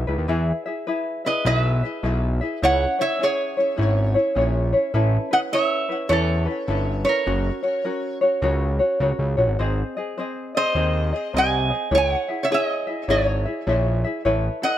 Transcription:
0.07 analog synth bass C#2, ukulele D#4 E4 B4
0.18 analog synth bass D#2
0.28 analog synth bass E2, ukulele E4 G#4 B4 E5
0.66 ukulele E4 G#4 E5
0.87 ukulele E4 G#4 B4 E5
1.25 ukulele E4 G#4 E5, resonator guitar played with a steel bar B4 D#5
1.45 analog synth bass B1, ukulele E4 G#4 B4 E5, resonator guitar played with a steel bar B4 D#5
1.58 resonator guitar played with a steel bar E5
1.83 ukulele E4 G#4 E5
2.03 analog synth bass B1, ukulele E4 G#4 B4 E5
2.41 ukulele E4 G#4 E5
2.62 analog synth bass C#2, ukulele C#4 E4 G#4 C#5, resonator guitar played with a steel bar C#5 F#5
2.99 ukulele C#4 E4 C#5, resonator guitar played with a steel bar C#5 E5
3.19 ukulele C#4 E4 G#4 C#5
3.23 resonator guitar played with a steel bar G#4 C#5
3.57 ukulele C#4 E4 C#5
3.76 analog synth bass G#1, ukulele C#4 E4 G#4 C#5
4.14 ukulele C#4 E4 C#5
4.35 analog synth bass A#1, ukulele C#4 E4 G#4 C#5
4.73 ukulele C#4 E4 C#5
4.94 analog synth bass A1, ukulele C#4 E4 A4 B4
5.31 ukulele C#4 E4 B4, resonator guitar played with a steel bar D#5 F#5
5.52 ukulele C#4 E4 A4 B4, resonator guitar played with a steel bar C#5 E5
5.89 ukulele C#4 E4 B4
6.09 analog synth bass E2, ukulele C#4 E4 A4 B4, resonator guitar played with a steel bar A4 C#5
6.46 ukulele C#4 E4 B4
6.67 analog synth bass G1, ukulele C#4 E4 A4 B4
7.05 ukulele C#4 E4 B4, resonator guitar played with a steel bar C#5
7.09 resonator guitar played with a steel bar A#4
7.26 analog synth bass F#1, ukulele C#4 F#4 A#4 C#5
7.63 ukulele C#4 F#4 C#5
7.85 ukulele C#4 F#4 A#4 C#5
8.21 ukulele C#4 F#4 C#5
8.42 analog synth bass C#2, ukulele C#4 F#4 A#4 C#5
8.79 ukulele C#4 F#4 C#5
9.00 analog synth bass C#2, ukulele C#4 F#4 A#4 C#5
9.19 analog synth bass C#2
9.37 analog synth bass A#1, ukulele C#4 F#4 C#5
9.48 analog synth bass G#1
9.59 analog synth bass G#1, ukulele C4 G#4 C5 D#5
9.97 ukulele C4 G#4 D#5
10.18 ukulele C4 G#4 C5 D#5
10.55 ukulele C4 G#4 D#5, resonator guitar played with a steel bar C5 D#5
10.75 analog synth bass D#2, ukulele C4 G#4 C5 D#5
11.13 ukulele C4 G#4 D#5
11.33 analog synth bass C2, ukulele C4 G#4 C5 D#5, resonator guitar played with a steel bar D#5
11.38 resonator guitar played with a steel bar G#5
11.70 ukulele C4 G#4 D#5
11.91 analog synth bass C#2, ukulele E4 G#4 C#5 E5, resonator guitar played with a steel bar C#5
11.97 resonator guitar played with a steel bar F#5
12.28 ukulele E4 G#4 E5
12.43 resonator guitar played with a steel bar C#5 E5
12.50 ukulele E4 G#4 C#5 E5, resonator guitar played with a steel bar G#4
12.54 resonator guitar played with a steel bar D#5
12.87 ukulele E4 G#4 E5
13.08 analog synth bass G#1, ukulele E4 G#4 C#5 E5, resonator guitar played with a steel bar G#4 C#5
13.45 ukulele E4 G#4 E5
13.67 analog synth bass A#1, ukulele E4 G#4 C#5 E5
14.04 ukulele E4 G#4 E5
14.25 analog synth bass A1, ukulele E4 A4 B4 C#5
14.62 ukulele E4 A4 B4, resonator guitar played with a steel bar D#5 F#5

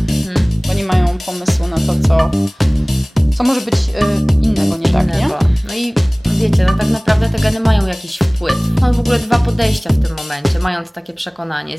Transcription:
0.08 fingered electric bass D2, open hi-hat
0.23 muted fingered electric bass stroke, closed hi-hat
0.36 fingered electric bass A1, kick, snare, closed hi-hat
0.51 closed hi-hat
0.64 fingered electric bass G1, open hi-hat
0.80 closed hi-hat
0.92 fingered electric bass D2, kick, closed hi-hat
1.07 closed hi-hat
1.20 open hi-hat
1.35 closed hi-hat
1.48 kick, snare, closed hi-hat
1.63 closed hi-hat
1.77 fingered electric bass D2, open hi-hat
1.91 closed hi-hat
2.04 kick, closed hi-hat
2.19 closed hi-hat, high woodblock
2.33 fingered electric bass G2, open hi-hat
2.47 closed hi-hat
2.60 fingered electric bass D2, kick, snare, closed hi-hat
2.76 closed hi-hat
2.88 fingered electric bass C2, open hi-hat
3.04 closed hi-hat
3.16 fingered electric bass D2, kick, closed hi-hat
3.32 closed hi-hat
3.45 open hi-hat
3.60 closed hi-hat
3.72 kick, snare, closed hi-hat
3.88 closed hi-hat
4.01 fingered electric bass D2, open hi-hat, high woodblock
4.16 closed hi-hat
4.29 kick, closed hi-hat
4.44 closed hi-hat
4.56 fingered electric bass G2, open hi-hat
4.72 muted fingered electric bass stroke, closed hi-hat
4.85 fingered electric bass D2, kick, snare, closed hi-hat
5.00 closed hi-hat
5.13 fingered electric bass C2, open hi-hat
5.29 closed hi-hat
5.40 fingered electric bass A1, kick, closed hi-hat
5.56 closed hi-hat
5.69 open hi-hat
5.84 closed hi-hat
5.96 kick, snare, closed hi-hat
6.12 closed hi-hat
6.25 fingered electric bass A1, open hi-hat
6.41 closed hi-hat
6.53 kick, closed hi-hat
6.68 closed hi-hat, high woodblock
6.81 fingered electric bass D2, open hi-hat
6.96 closed hi-hat
7.08 fingered electric bass A1, kick, snare, closed hi-hat
7.24 closed hi-hat
7.37 fingered electric bass G1, open hi-hat
7.52 closed hi-hat
7.65 fingered electric bass A1, kick, closed hi-hat
7.81 closed hi-hat
7.93 open hi-hat
8.08 closed hi-hat
8.21 kick, snare, closed hi-hat
8.36 closed hi-hat
8.49 fingered electric bass A1, open hi-hat, high woodblock
8.64 closed hi-hat
8.77 kick, closed hi-hat
8.93 closed hi-hat
9.05 fingered electric bass D2, open hi-hat
9.21 muted fingered electric bass stroke, closed hi-hat
9.32 fingered electric bass A1, kick, snare, closed hi-hat
9.49 closed hi-hat
9.61 fingered electric bass G1, open hi-hat
9.76 closed hi-hat
9.89 fingered electric bass D2, kick, closed hi-hat
10.05 closed hi-hat
10.18 open hi-hat
10.32 closed hi-hat
10.45 kick, snare, closed hi-hat
10.61 closed hi-hat

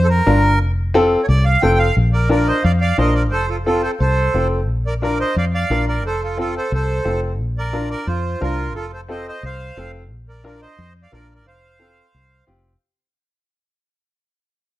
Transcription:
Already playing: fingered electric bass F2
0.04 accordion A4
0.09 accordion A#4
0.26 fingered electric bass G1, upright piano D4 F4 A#4
0.61 fingered electric bass F1
0.94 upright piano C4 F4 A4
1.23 accordion C#5
1.28 fingered electric bass C2, accordion D5
1.45 accordion F5
1.62 fingered electric bass F1, upright piano C4 F4 A4, accordion G5
1.78 accordion F5
1.97 fingered electric bass A#1
2.13 accordion A#4 D5
2.29 upright piano D4 F4 A#4, accordion A#4 D5
2.47 accordion C5 D#5
2.63 fingered electric bass F2, accordion D5 F5
2.81 accordion D5 F5
2.98 fingered electric bass A#1, upright piano D4 F4 C5, accordion A#4 D#5
3.14 accordion A#4 D5
3.31 fingered electric bass F1, accordion A4 C5
3.48 accordion F4 A4
3.65 upright piano C4 F4 A4, accordion F4 A4
3.83 accordion A4 C5
4.00 fingered electric bass C2, accordion A4 C5
4.34 fingered electric bass F1, upright piano C4 F4 A4
4.68 fingered electric bass A#1
4.87 accordion A#4 D5
5.02 upright piano D4 F4 A#4, accordion A#4 D5
5.20 accordion C5 D#5
5.36 fingered electric bass F2, accordion D5 F5
5.54 accordion D5 F5
5.70 fingered electric bass A#1, upright piano D4 F4 A#4
5.88 accordion A#4 D5
6.04 fingered electric bass F1, accordion A4 C5
6.23 accordion F4 A4
6.37 upright piano C4 F4 A4, accordion F4 A4
6.57 accordion A4 C5
6.72 fingered electric bass C2, accordion A4 C5
7.05 fingered electric bass F1, upright piano C4 F4 A4
7.40 fingered electric bass A#1
7.58 accordion A#4 D5
7.73 upright piano D4 F4 A#4
7.90 accordion A#4 D5
8.07 fingered electric bass F2, accordion F4 C5
8.41 fingered electric bass C2, upright piano D4 F4 A#4, accordion F4 A#4
8.75 fingered electric bass F1, accordion F4 A4
8.93 accordion A4 C5
9.09 upright piano C4 F4 A4, accordion C5 D#5
9.28 accordion C5 D#5
9.43 fingered electric bass C2, accordion C5 F5
9.77 fingered electric bass F1, upright piano C4 F4 A4
10.11 fingered electric bass A#1
10.29 accordion A#4 D5
10.44 upright piano D4 F4 A#4, accordion A#4 D5
10.62 accordion C5 D#5
10.78 fingered electric bass F2
11.03 accordion D5 F5
11.12 fingered electric bass A#1, upright piano D4 F4 A#4, accordion A#4 D5
11.35 accordion A#4 D5
11.46 fingered electric bass F1, accordion C5 F5
11.79 upright piano C4 F4 A4
12.14 fingered electric bass C2
12.47 fingered electric bass F1, upright piano C4 F4 G4

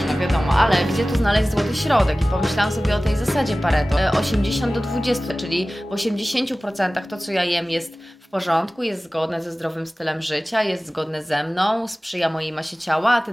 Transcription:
Already playing: overdriven electric guitar F#2 C#3 E3 A#3 C#4 F#4, clean electric guitar F#3 C#4 E4
0.07 picked electric bass F#1, clean electric guitar A#4, closed hi-hat
0.18 overdriven electric guitar E3 A#3 C#4 F#4
0.30 picked electric bass F#1, clean electric guitar E4, kick, closed hi-hat
0.50 picked electric bass F#1, overdriven electric guitar E3 A#3 C#4 F#4, clean electric guitar A#4, kick, closed hi-hat
0.72 picked electric bass F#1, clean electric guitar C#4, snare, closed hi-hat
0.81 overdriven electric guitar E3 A#3 C#4 F#4
0.94 picked electric bass F#1, clean electric guitar A#4, closed hi-hat
1.14 picked electric bass E1, clean electric guitar E3, kick, closed hi-hat
1.36 picked electric bass E1, clean electric guitar B3, kick, closed hi-hat
1.57 picked electric bass E1, clean electric guitar D#4, snare, closed hi-hat
1.78 picked electric bass G#1, clean electric guitar G#4, closed hi-hat
2.00 picked electric bass E1, clean electric guitar D#4, kick, closed hi-hat
2.21 picked electric bass E1, clean electric guitar G#4, kick, closed hi-hat
2.43 picked electric bass E1, clean electric guitar B3, snare, closed hi-hat
2.64 picked electric bass E1, clean electric guitar G#4, closed hi-hat
2.85 picked electric bass F#1, clean electric guitar F#3, kick, closed hi-hat
3.06 picked electric bass F#1, clean electric guitar C#4, kick, closed hi-hat
3.28 picked electric bass F#1, clean electric guitar E4, snare, closed hi-hat
3.49 picked electric bass A1, clean electric guitar A4, closed hi-hat
3.70 picked electric bass F#1, clean electric guitar E4, kick, closed hi-hat
3.92 picked electric bass F#1, clean electric guitar A4, kick, closed hi-hat
4.13 picked electric bass F#1, clean electric guitar C#4, snare, closed hi-hat
4.34 picked electric bass B1, clean electric guitar A4, kick, closed hi-hat
4.49 clean electric guitar C#3
4.55 picked electric bass C#2, clean electric guitar G#3
4.61 clean electric guitar B3
4.65 clean electric guitar E4
4.70 clean electric guitar G#4

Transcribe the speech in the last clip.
można, wiadomo, ale gdzie tu znaleźć złoty środek? I pomyślałam sobie o tej zasadzie Pareto. E, 80 do 20, czyli w 80% to, co ja jem jest w porządku, jest zgodne ze zdrowym stylem życia, jest zgodne ze mną, sprzyja mojej masie ciała, a te